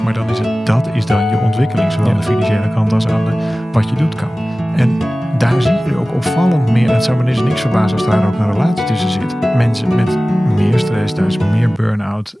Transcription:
0.00 1.06 A2 medium
0.00 0.42 A3 soft
0.00 0.21 E4 medium
0.00 0.25 C#5 medium
0.22 0.86 C#4 soft
0.28 0.43 F#4 soft
0.28 0.43 D5 medium
0.43 1.10 A3 soft
0.43 1.06 A4 medium
0.43 1.07 E5 medium
0.66 1.10 E3 soft
0.87 1.09 C#4 soft
1.10 2.39 G#2 medium
1.10 1.73 A4 medium
1.10 1.73 F#5 medium
1.33 2.31 G#3 soft
1.55 2.19 B3 soft
1.76 2.42 E3 soft
1.76 2.19 G#4 medium
1.76 1.97 E5 medium
1.98 2.26 E4 soft
2.20 2.42 B3 soft
2.26 2.42 F#4 soft
2.26 2.41 D5 medium
2.41 3.52 A2 medium
2.41 3.05 A4 medium
2.41 3.06 E5 medium
2.64 3.08 E3 soft
2.87 3.30 A3 soft
3.09 3.51 E3 soft
3.09 4.97 E4 medium
3.09 4.96 C#5 medium
3.32 3.95 A3 soft
3.53 4.15 E3 soft
3.74 4.96 A2 medium
3.96 4.36 A3 soft
4.16 4.57 E3 soft
4.37 4.78 A3 soft
4.58 5.00 E3 soft
4.79 5.00 A3 soft
5.01 6.21 C#3 medium
5.01 5.46 E4 medium
5.01 5.46 C#5 medium
5.22 5.64 E3 soft
5.43 5.84 G#3 soft
5.51 5.64 F#4 soft
5.51 5.65 D5 medium
5.65 6.04 E3 soft
5.65 6.21 G#4 medium
5.65 6.22 E5 medium
5.86 6.25 G#3 soft
6.06 6.25 E3 soft
6.25 7.46 C#3 medium
6.25 6.84 A4 medium
6.25 6.85 F#5 medium
6.46 6.87 E3 soft
6.67 7.30 A3 medium
6.88 7.50 E3 soft
6.88 7.32 A4 medium
6.88 7.33 E5 medium
7.09 7.50 E4 soft
7.31 7.50 A3 soft
7.37 7.50 F#4 soft
7.37 7.50 D5 medium
7.50 8.74 D3 medium
7.50 7.92 E4 medium
7.50 7.95 C#5 medium
7.71 8.10 F#3 soft
7.92 8.32 A3 soft
7.97 8.12 F#4 soft
7.97 8.11 D5 medium
8.11 8.33 F#3 soft
8.11 8.73 G#4 medium
8.11 8.74 E5 medium
8.33 8.77 A3 soft
8.55 8.77 F#3 soft
8.77 10.04 D3 medium
8.77 9.39 B4 medium
8.77 9.40 F#5 medium
8.99 9.41 F#3 soft
9.20 9.61 B3 soft
9.42 9.84 F#3 soft
9.42 9.88 G#4 medium
9.42 9.89 E5 medium
9.62 10.07 B3 soft
9.85 10.07 F#3 soft
9.91 10.05 F#4 medium
9.91 10.07 D5 medium
10.06 11.37 D#3 medium
10.06 10.54 A3 medium
10.06 10.55 F#4 medium
10.28 10.71 F#3 soft
10.50 10.57 B3 soft
10.57 10.73 B3 soft
10.57 10.72 G#4 medium
10.72 11.16 F#3 soft
10.72 11.37 D#4 medium
10.72 11.38 A4 medium
10.94 11.40 B3 soft
11.17 11.40 F#3 soft
11.40 11.76 E3 medium
11.40 11.76 D4 medium
11.40 11.76 B4 medium
11.63 11.76 A3 soft

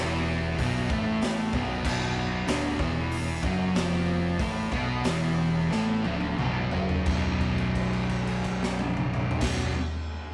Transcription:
0.00 0.55 E1 loud
0.00 0.58 E2 medium
0.00 0.59 E3 loud
0.59 0.88 B0 loud
0.59 0.90 B1 loud
0.59 0.90 B2 loud
0.59 kick loud
0.59 open hi-hat medium
0.90 1.49 A1 loud
0.90 1.53 A2 medium
0.90 1.54 A3 loud
0.90 kick loud
1.22 snare loud
1.22 open hi-hat medium
1.53 1.83 B0 medium
1.53 1.84 B1 loud
1.53 1.85 B2 loud
1.53 kick loud
1.85 2.44 B0 loud
1.85 2.47 B1 medium
1.85 2.48 B2 loud
1.85 kick loud
1.85 crash loud
2.48 2.78 D1 loud
2.48 2.81 D2 medium
2.48 2.83 D3 loud
2.48 snare loud
2.48 open hi-hat medium
2.79 3.40 E1 loud
2.79 3.44 E2 medium
2.79 3.44 E3 loud
2.79 kick loud
3.11 open hi-hat medium
3.43 3.73 F#1 loud
3.43 3.76 F#2 medium
3.43 3.76 F#3 loud
3.43 kick loud
3.43 snare soft
3.75 4.37 F1 loud
3.75 4.40 F2 loud
3.75 4.40 F3 loud
3.75 snare loud
3.75 open hi-hat medium
4.39 4.70 A1 loud
4.39 4.73 A2 loud
4.39 4.73 A3 loud
4.39 kick loud
4.39 open hi-hat medium
4.72 5.03 B1 loud
4.72 5.05 B2 loud
4.72 5.05 B3 loud
4.72 kick loud
5.04 5.68 E1 loud
5.04 5.70 E2 medium
5.04 5.71 E3 loud
5.04 snare loud
5.04 open hi-hat medium
5.70 6.03 A1 loud
5.70 6.04 A2 loud
5.70 6.04 A3 loud
5.70 snare medium
6.04 6.36 D1 loud
6.04 6.37 D2 medium
6.04 6.38 D3 medium
6.04 high tom medium
6.21 high tom medium
6.38 6.71 B0 loud
6.38 6.71 B1 medium
6.38 6.72 B2 loud
6.38 mid tom medium
6.71 7.05 F#1 loud
6.71 7.05 F#2 medium
6.71 7.06 F#3 loud
6.71 floor tom loud
6.89 floor tom loud
7.05 9.29 B0 medium
7.05 9.40 B1 medium
7.05 9.42 F#2 loud
7.05 9.44 B2 loud
7.05 kick loud
7.05 crash medium
7.41 kick medium
7.41 crash soft
7.58 crash medium
7.75 kick medium
7.75 crash medium
7.93 crash medium
8.09 kick medium
8.09 crash medium
8.27 crash medium
8.44 kick medium
8.44 crash medium
8.63 snare loud
8.79 high tom loud
8.97 mid tom medium
9.14 mid tom loud
9.31 floor tom loud
9.41 9.70 B0 loud
9.41 9.72 B1 loud
9.41 9.73 F#2 loud
9.41 9.74 B2 loud
9.41 kick loud
9.41 snare loud
9.41 crash loud

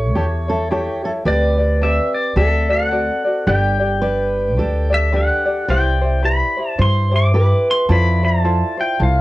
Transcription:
0.00 0.15 A1 medium
0.00 0.14 E4 medium
0.00 0.14 G4 medium
0.00 0.15 A4 medium
0.00 0.16 A4 medium
0.00 0.15 C#5 medium
0.00 1.01 C#5 medium
0.15 0.87 E2 medium
0.15 0.49 E4 medium
0.15 0.48 G4 medium
0.15 0.24 G4 medium
0.15 0.48 A4 medium
0.15 0.47 C#5 medium
0.48 0.70 E4 soft
0.48 0.70 A4 soft
0.48 0.71 A4 medium
0.48 0.70 C#5 medium
0.70 1.04 E4 medium
0.70 1.04 G4 medium
0.70 1.05 G4 medium
0.70 1.04 A4 medium
0.70 1.03 C#5 medium
1.04 1.25 E4 soft
1.04 1.24 A4 soft
1.04 1.11 A4 medium
1.04 1.26 C#5 medium
1.25 1.98 D2 medium
1.25 1.59 C4 medium
1.25 1.58 G4 medium
1.25 1.59 A4 medium
1.25 2.36 B4 medium
1.25 1.57 D5 loud
1.25 1.84 D5 medium
1.58 1.80 C4 soft
1.58 1.81 G4 medium
1.58 1.81 D5 medium
1.81 2.35 C4 medium
1.81 2.37 G4 medium
1.81 2.35 A4 medium
1.81 2.36 D5 medium
1.81 2.16 E5 medium
2.14 2.37 D5 medium
2.36 3.08 D2 loud
2.36 2.70 C4 medium
2.36 2.69 F#4 medium
2.36 2.69 A4 medium
2.36 3.47 A4 medium
2.36 2.68 D5 medium
2.36 2.70 E5 medium
2.69 2.90 C4 soft
2.69 2.91 F#4 soft
2.69 2.92 D5 medium
2.69 3.47 F#5 medium
2.91 3.25 C4 medium
2.91 3.24 F#4 medium
2.91 3.25 A4 medium
2.91 3.23 D5 medium
3.25 3.48 C4 soft
3.25 3.47 F#4 soft
3.25 3.47 D5 soft
3.47 4.57 G1 medium
3.47 3.81 D4 medium
3.47 4.01 G4 medium
3.47 3.80 G4 medium
3.47 3.80 B4 medium
3.47 3.78 D5 medium
3.47 5.09 G5 medium
3.80 4.01 D4 soft
3.80 4.01 G4 soft
3.80 4.01 D5 medium
4.02 4.57 D4 medium
4.02 4.58 G4 medium
4.02 4.53 B4 medium
4.02 4.57 B4 medium
4.02 4.58 D5 medium
4.57 5.29 D2 medium
4.57 4.91 D4 medium
4.57 4.90 G4 medium
4.57 5.13 A4 medium
4.57 4.91 B4 medium
4.57 4.89 D5 medium
4.90 5.12 D4 soft
4.90 5.12 G4 medium
4.90 5.13 D5 medium
4.94 5.15 E5 medium
5.12 5.46 D4 medium
5.12 5.46 G4 medium
5.12 5.65 G4 medium
5.12 5.46 B4 medium
5.12 5.44 D5 medium
5.12 5.70 F#5 medium
5.46 5.69 D4 soft
5.46 5.69 G4 soft
5.46 5.68 D5 medium
5.68 6.40 C2 medium
5.68 6.02 E4 medium
5.68 6.01 G4 medium
5.68 6.02 B4 medium
5.68 6.00 C5 loud
5.68 6.78 D5 medium
5.68 6.26 G5 medium
6.02 6.22 E4 soft
6.02 6.22 G4 soft
6.02 6.24 C5 medium
6.23 6.57 E4 medium
6.23 6.57 G4 medium
6.23 6.56 B4 medium
6.23 6.56 C5 medium
6.23 6.69 B5 medium
6.57 6.78 E4 soft
6.57 6.78 G4 soft
6.57 6.79 C5 soft
6.69 6.81 A5 medium
6.78 7.51 G2 loud
6.78 7.12 E4 medium
6.78 7.11 G4 medium
6.78 7.12 B4 medium
6.78 7.34 C5 medium
6.78 7.10 C5 medium
6.78 7.15 C6 loud
7.11 7.34 E4 soft
7.11 7.34 G4 soft
7.11 7.34 C5 medium
7.16 7.70 D6 loud
7.34 7.90 E4 medium
7.34 7.90 G4 medium
7.34 7.89 B4 medium
7.34 7.88 B4 medium
7.71 7.92 C6 medium
7.89 8.61 F2 loud
7.89 8.22 E4 loud
7.89 8.23 F4 medium
7.89 8.22 A4 medium
7.89 8.22 C5 loud
7.89 9.20 D5 medium
7.89 8.25 B5 loud
8.23 8.44 E4 medium
8.23 8.43 F4 medium
8.23 8.44 C5 medium
8.23 8.81 A5 medium
8.44 8.77 E4 medium
8.44 8.78 F4 medium
8.44 8.78 A4 medium
8.44 8.76 C5 medium
8.77 9.00 E4 soft
8.77 8.99 F4 soft
8.77 9.00 C5 medium
8.77 9.02 G5 medium
8.99 9.20 C2 loud
8.99 9.20 E4 medium
8.99 9.20 F4 medium
8.99 9.20 A4 medium
8.99 9.20 C5 medium
8.99 9.20 F5 medium

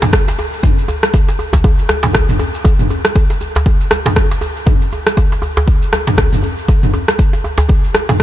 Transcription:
0.02 mid tom medium
0.02 djembe slap loud
0.02 shaker medium
0.13 kick loud
0.13 cross-stick loud
0.13 djembe tone medium
0.13 shaker medium
0.28 djembe slap medium
0.28 shaker loud
0.38 djembe tone loud
0.38 shaker medium
0.53 shaker medium
0.63 kick loud
0.63 mid tom medium
0.63 djembe tone medium
0.63 shaker loud
0.78 shaker medium
0.88 djembe tone loud
0.88 shaker medium
1.03 cross-stick medium
1.03 shaker loud
1.14 kick loud
1.14 djembe tone loud
1.14 shaker loud
1.28 djembe slap medium
1.28 shaker medium
1.39 djembe tone medium
1.39 shaker medium
1.53 kick medium
1.53 djembe slap loud
1.53 djembe bass medium
1.53 shaker loud
1.64 kick loud
1.64 djembe tone medium
1.64 shaker medium
1.79 shaker medium
1.89 cross-stick medium
1.89 djembe tone loud
1.89 shaker loud
2.03 mid tom medium
2.03 djembe slap loud
2.03 shaker medium
2.13 kick loud
2.13 cross-stick loud
2.13 djembe tone medium
2.13 djembe bass medium
2.13 shaker medium
2.29 mid tom medium
2.29 shaker loud
2.39 djembe tone loud
2.39 shaker medium
2.54 shaker medium
2.65 kick loud
2.65 djembe tone loud
2.65 shaker loud
2.79 mid tom medium
2.79 shaker medium
2.90 djembe tone medium
2.90 shaker medium
3.05 cross-stick medium
3.05 shaker loud
3.15 kick loud
3.15 djembe tone medium
3.15 shaker medium
3.30 djembe slap medium
3.30 shaker medium
3.41 djembe tone medium
3.41 shaker medium
3.55 djembe slap loud
3.55 djembe bass medium
3.55 shaker loud
3.66 kick loud
3.66 djembe tone medium
3.66 shaker medium
3.81 shaker medium
3.91 cross-stick medium
3.91 djembe tone loud
3.91 shaker medium
4.06 mid tom medium
4.06 djembe slap loud
4.06 shaker medium
4.16 kick loud
4.16 cross-stick medium
4.16 djembe tone medium
4.16 shaker medium
4.31 djembe slap medium
4.31 shaker medium
4.41 djembe tone medium
4.41 shaker medium
4.56 shaker medium
4.66 kick loud
4.66 mid tom medium
4.66 djembe tone loud
4.66 shaker loud
4.82 shaker medium
4.92 djembe tone medium
4.92 shaker medium
5.07 cross-stick medium
5.07 shaker medium
5.17 kick loud
5.17 djembe tone medium
5.17 shaker medium
5.32 djembe slap medium
5.32 shaker medium
5.42 djembe tone medium
5.42 shaker medium
5.57 djembe slap loud
5.57 djembe bass loud
5.57 shaker medium
5.67 kick loud
5.67 djembe tone medium
5.67 shaker medium
5.82 shaker medium
5.93 cross-stick medium
5.93 djembe tone medium
5.93 shaker medium
6.07 mid tom medium
6.07 djembe slap loud
6.07 shaker medium
6.18 kick loud
6.18 cross-stick medium
6.18 djembe tone loud
6.18 djembe bass medium
6.18 shaker medium
6.33 mid tom medium
6.33 shaker loud
6.43 djembe tone medium
6.43 shaker medium
6.58 shaker soft
6.68 kick loud
6.68 djembe tone medium
6.68 shaker loud
6.83 mid tom medium
6.83 shaker medium
6.94 djembe tone medium
6.94 shaker medium
7.08 cross-stick medium
7.08 shaker medium
7.18 kick loud
7.18 djembe tone medium
7.18 shaker medium
7.33 djembe slap medium
7.33 shaker medium
7.44 djembe tone medium
7.44 shaker soft
7.58 djembe slap loud
7.58 djembe bass loud
7.58 shaker medium
7.69 kick loud
7.69 djembe tone medium
7.69 shaker medium
7.84 shaker medium
7.94 cross-stick medium
7.94 djembe tone medium
7.94 shaker medium
8.09 mid tom loud
8.09 djembe slap loud
8.09 shaker medium

